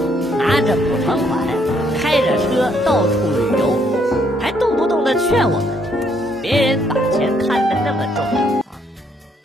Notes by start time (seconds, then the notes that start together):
Already playing: F3 C4 D4 E4 A#4
0.32 G#4
0.48 A1 A4
0.92 C4
1.07 F3 C4 D4 E4
1.12 E4
1.52 A4
1.69 D#2
1.73 A#4
2.13 C5
2.29 F#3 G#3 C#4 D#4 F4 D#5
2.74 C#5
2.89 G#2 B4
2.94 C5
3.35 A#4
3.49 G#3 A#3 C4 F#4 C5
3.93 B4
4.11 C#2 A#4
4.55 A4
4.70 A#3 C#4 F4
4.74 G#4
5.15 F4
5.31 G#1
5.92 A#3 C#4 F4
6.51 A1 A2
6.95 C5
7.11 A3 C4 G4 D5
7.15 D#5
7.55 G5
7.72 G#2 F#5
8.16 F5
8.31 G#3 C4 D4 F#4 G#5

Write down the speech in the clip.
拿着补偿款，开着车到处旅游，还动不动的劝我们：别人把钱看得那么重要啊，